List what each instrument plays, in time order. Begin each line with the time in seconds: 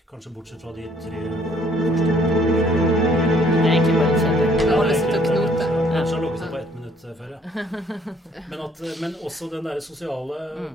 0.31 synth drone E2 E3, synth texture A3 A4, analog synth pad E4
1.00 analog synth pad F#5
1.34 analog synth pad B4
4.01 bass clarinet E3
4.08 bass clarinet D3
5.02 bass clarinet E3